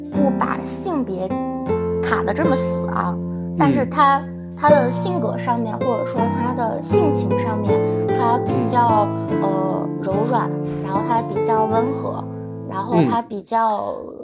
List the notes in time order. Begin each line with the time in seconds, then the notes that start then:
Already playing: F2 F3 A3 D4
0.12 E2 G3 A#3 C4
1.30 C4
1.66 F2 F3 A3 A4
2.41 F2 F3 A3 C5
4.67 A#2 F3 A#3 D5
5.81 C5
6.15 G2 E3 A#3 A#4
6.89 G#2 F3 B3 G#4
7.31 B4
7.66 A2 F3 D4 A4
8.08 G4
8.46 A2 E3 C#4 F4
8.89 E4
9.28 D3 F3 A3 E4
10.11 D3 F3 A3 D4
10.95 E4
11.17 F4
11.36 A4
11.57 G4
11.69 A2 E3
11.73 C4 A4
12.92 G4